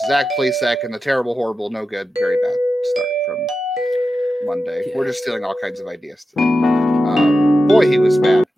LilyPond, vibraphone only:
\new Staff \with { instrumentName = "Vibraphone" } { \time 4/4 \key b \dorian \tempo 4 = 114 fis''8 d''4 r2 r8 | b'4. d''4 fis''8 b'4~ | b'2. r4 | b4. d'4 fis'4 fis'8 | }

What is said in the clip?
Zach Plesac and the terrible, horrible, no good, very bad start from Monday. Yeah. We're just stealing all kinds of ideas today. Um, boy, he was bad.